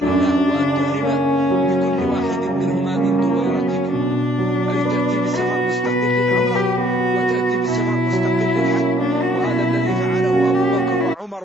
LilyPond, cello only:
\new Staff \with { instrumentName = "Cello" } { \time 4/4 \key fis \phrygian \tempo 4 = 64 d'4 cis'4 b16 ais16 g16 fis16 g16 ais16 b16 cis'16 | d'4. fis'8 b'8. g'16 fis'4 | e'4. d'16 fis'16 e'8 fis'8. g'16 fis'16 e'16 | }